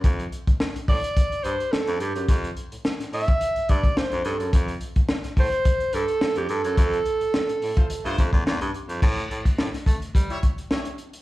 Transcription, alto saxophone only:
0.89 1.45 D5 loud
1.43 1.73 C5 medium
1.72 2.02 A4 loud
2.01 2.29 G4 medium
3.14 3.71 E5 loud
3.69 3.99 D5 medium
3.98 4.27 C5 medium
4.26 4.54 A4 medium
5.39 5.96 C5 loud
5.95 6.39 A4 loud
6.38 6.52 G4 medium
6.51 8.46 A4 loud

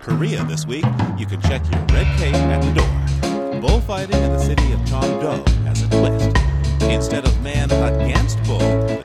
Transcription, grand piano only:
2.33 2.59 C#4 medium
2.33 2.59 F4 medium
2.33 2.60 G#4 medium
2.33 2.60 C#5 loud
3.22 3.49 C#4 medium
3.22 3.49 F4 medium
3.22 3.49 G#4 medium
3.22 3.49 C#5 medium
4.12 4.38 C#4 medium
4.12 4.39 F4 medium
4.12 4.39 G#4 medium
4.12 4.39 C#5 medium
5.01 5.28 C#4 medium
5.01 5.28 F4 medium
5.01 5.28 G#4 medium
5.01 5.28 C#5 loud
5.91 6.17 C#4 medium
5.91 6.17 E4 medium
5.91 6.18 A4 medium
5.91 6.18 C#5 medium
6.80 7.07 C#4 medium
6.80 7.07 E4 medium
6.80 7.07 A4 medium
6.80 7.07 C#5 loud
7.70 7.96 C#4 medium
7.70 7.97 E4 medium
7.70 7.97 A4 medium
7.70 7.97 C#5 loud
8.59 8.86 C#4 medium
8.59 8.86 E4 medium
8.59 8.86 A4 medium
8.59 8.86 C#5 loud

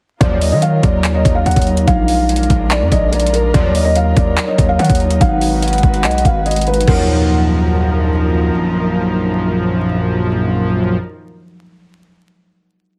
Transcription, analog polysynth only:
0.21 0.38 F#2 medium
0.21 0.38 A#2 loud
0.21 0.39 F3 loud
3.54 3.72 F#2 medium
3.54 3.72 A#2 loud
3.54 3.72 F3 loud
6.88 10.97 A#1 medium
6.88 10.97 F#2 medium
6.88 10.97 F3 loud

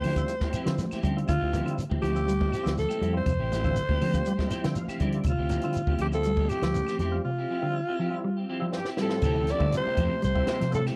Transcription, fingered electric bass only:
0.05 0.23 D3 medium
0.67 0.76 D3 medium
0.92 muted fingered electric bass stroke soft
1.04 1.23 D3 medium
1.29 1.38 D2 medium
1.42 1.61 D2 medium
1.91 2.00 D2 medium
2.03 2.50 D2 medium
2.66 2.84 D2 medium
3.01 3.20 F2 medium
3.26 3.36 F2 medium
3.39 3.77 A1 medium
3.89 3.98 D2 medium
4.02 4.20 D3 medium
4.65 4.74 D3 medium
4.88 muted fingered electric bass stroke soft
5.00 5.19 D3 medium
5.25 5.35 D2 medium
5.39 5.58 D2 medium
5.87 5.97 D2 medium
5.99 6.47 D2 medium
6.62 6.81 D2 medium
6.99 7.18 F2 medium
9.23 9.51 D2 medium
9.61 9.70 D2 medium
9.86 muted fingered electric bass stroke soft
9.98 10.08 F2 medium
10.24 10.42 C2 medium
10.62 10.89 C3 medium

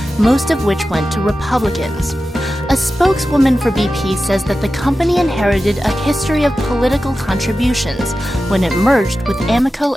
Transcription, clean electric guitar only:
0.24 0.79 G4 medium
0.80 0.85 G#4 medium
0.95 1.65 G4 medium
1.66 2.34 A#4 loud
2.36 3.05 A#4 loud
3.05 3.61 C5 loud
3.61 3.77 G#4 medium
3.77 4.90 G4 medium
4.90 5.49 F4 medium
5.89 6.43 G4 medium
6.43 6.59 G#4 medium
6.59 7.31 G4 medium
7.31 8.00 A#4 loud
8.01 8.67 A#4 medium
8.71 9.25 C5 loud
9.26 9.40 D5 medium
9.41 9.60 D5 medium

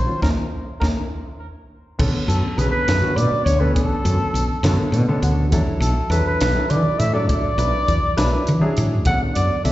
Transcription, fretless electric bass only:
0.23 0.33 D#2 medium
0.82 0.92 D#2 medium
1.99 2.11 B1 medium
2.13 muted fretless electric bass stroke soft
2.28 2.40 F#2 medium
2.58 2.70 B1 medium
2.72 muted fretless electric bass stroke soft
2.88 3.00 F#2 medium
3.02 muted fretless electric bass stroke soft
3.16 3.29 B2 medium
3.31 muted fretless electric bass stroke soft
3.46 3.76 D2 medium
3.76 3.88 B1 medium
3.90 muted fretless electric bass stroke soft
4.05 4.17 F#2 medium
4.34 4.47 B1 medium
4.49 muted fretless electric bass stroke soft
4.63 4.76 F#2 loud
4.78 muted fretless electric bass stroke soft
4.92 5.05 B2 medium
5.08 muted fretless electric bass stroke soft
5.22 5.53 D2 medium
5.53 5.65 E2 loud
5.67 muted fretless electric bass stroke soft
5.80 5.93 B1 medium
6.10 6.23 E2 medium
6.25 muted fretless electric bass stroke soft
6.41 6.54 B1 loud
6.55 muted fretless electric bass stroke soft
6.71 6.83 E3 medium
6.85 muted fretless electric bass stroke soft
7.00 7.29 A2 medium
7.29 7.42 E2 loud
7.44 muted fretless electric bass stroke soft
7.58 7.71 B1 medium
7.88 8.01 E2 medium
8.04 muted fretless electric bass stroke soft
8.18 8.30 B1 medium
8.33 muted fretless electric bass stroke soft
8.48 8.60 E3 medium
8.63 muted fretless electric bass stroke soft
8.78 9.06 A2 medium
9.06 9.18 B1 medium
9.23 muted fretless electric bass stroke soft
9.36 9.48 F#2 medium
9.65 9.71 B1 medium

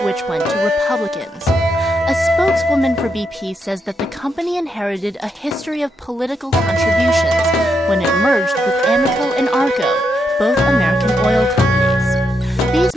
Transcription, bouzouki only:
0.00 0.41 B3 medium
0.40 0.46 E4 medium
0.46 1.17 D4 medium
1.41 1.48 D4 soft
1.48 3.46 E4 medium
6.54 6.60 E4 medium
6.61 6.67 E4 medium
6.69 6.75 E4 medium
6.76 6.81 E4 medium
6.82 6.90 E4 medium
6.92 6.99 E4 soft
7.00 7.07 E4 medium
7.08 7.14 E4 medium
7.17 7.22 E4 medium
7.31 7.37 E4 medium
7.39 7.44 D4 medium
7.44 8.07 E4 medium
8.07 8.57 C#4 medium
8.57 8.82 B3 medium
8.83 9.07 C#4 medium
9.07 9.14 B3 medium
9.16 9.22 B3 medium
9.23 9.30 B3 medium
9.31 9.37 B3 medium
9.38 9.45 B3 medium
9.46 9.52 B3 soft
9.54 9.59 B3 medium
9.60 9.66 B3 soft
9.67 9.74 B3 medium
9.82 10.57 C#4 medium
10.59 11.08 C#4 medium
11.08 11.15 B3 medium
11.17 11.23 C#4 medium
11.24 11.59 B3 medium
11.59 12.29 C#4 medium
12.61 12.67 B3 medium
12.68 12.75 B3 soft
12.77 12.82 B3 medium
12.83 12.88 B3 medium

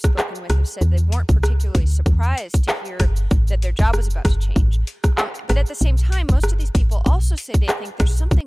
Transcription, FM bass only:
0.50 0.65 C#2 medium
0.81 1.24 E2 loud
1.29 1.70 C#2 medium
1.75 2.03 D2 loud
2.06 2.34 E2 loud
3.00 3.28 G1 medium
3.31 3.74 A1 loud
3.79 4.20 F#1 loud
4.25 4.53 G1 loud
4.56 4.84 A1 loud
5.50 5.65 A1 loud
5.81 6.24 B1 loud
6.29 6.70 G1 medium
6.75 7.03 A1 medium
7.06 7.34 B1 loud
8.00 8.28 B1 medium
8.31 8.41 C#2 loud

